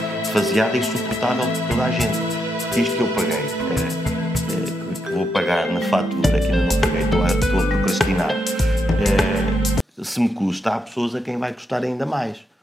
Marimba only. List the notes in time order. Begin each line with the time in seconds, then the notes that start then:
Already playing: E4
0.36 G4
0.82 A3
0.95 A4
1.24 C4
1.41 E3
1.70 A3
1.83 E3
2.12 E4
2.71 G4
3.17 A3
3.30 A4
3.60 C4
3.76 E3
4.06 A3
4.18 E3
4.48 E4
5.06 G4
5.53 A4
5.65 A3
5.82 G3
5.94 E4
6.11 C4
6.70 A3
6.83 A3
7.00 G3
7.12 A3
7.42 B3
7.58 D4
7.71 G3
8.30 A3
9.05 A3
9.18 A3
9.35 G3
9.48 A3
9.77 B3